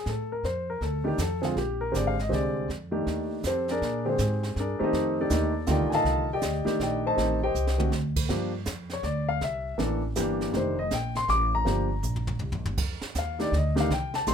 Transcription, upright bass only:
0.06 A2
0.43 F2
0.81 D2
1.18 F2
1.56 A#1
1.94 G#1
2.32 C2
2.69 F2
3.07 D#2
3.44 F2
3.81 A#2
4.19 G#2
4.56 G2
4.81 muted upright bass stroke
4.93 F2
5.30 D#2
5.67 D2
5.79 C2
5.92 A1
6.05 C2
6.42 D2
6.66 muted upright bass stroke
6.79 A#1
7.17 A1
7.55 C2
7.92 D2
8.29 G2
8.67 F2
9.03 D2
9.41 C2
9.79 A1
10.16 G1
10.53 F1
10.91 A#1
11.28 A1
11.65 G1
12.03 A#1
12.41 C2
12.53 A#1
12.65 G1
12.78 F2
13.02 muted upright bass stroke
13.15 D#2
13.52 D2
13.90 C2
14.27 A#1

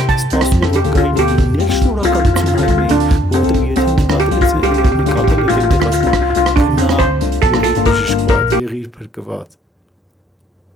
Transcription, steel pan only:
0.09 A5
0.33 C4
0.76 G4
0.98 F4
1.19 G4
2.05 F4
2.13 F4
2.19 F4
2.26 F4
2.34 F4
2.41 F4
2.48 F4
2.55 F4
2.63 F4
2.70 F4
2.78 F4
2.91 D4
3.34 C4
3.77 C4
4.20 G4
4.42 F4
4.63 G4
4.72 G4
4.78 G4
4.84 G4
4.92 G4
5.00 G4
5.09 G4
5.16 G4
5.24 G4
5.31 G4
5.38 G4
5.48 F4
5.56 F4
5.63 F4
5.70 F4
5.80 F4
5.87 F4
5.93 F4
6.00 F4
6.07 F4
6.15 F4
6.22 F4
6.30 F4
6.37 F4
6.56 D4
6.78 C4
6.99 C5
7.42 A4
7.63 A4
7.86 A#4
8.30 A#4
8.52 G4

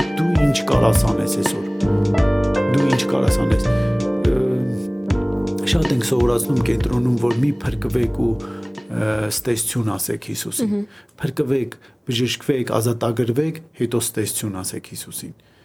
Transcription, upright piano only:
Already playing: G5
0.37 E5
0.74 D5
2.14 E5
2.19 D5
2.56 C5
3.28 C5
3.65 D5

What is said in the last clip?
դու ինչ կարաս անես այսօր դու ինչ կարաս անես շատ ենք սովորացնում կենտրոնում որ մի փրկվեք ու ստեսություն ասեք Հիսուսին փրկվեք բժշկվեք ազատագրվեք հետո ստեսություն ասեք Հիսուսին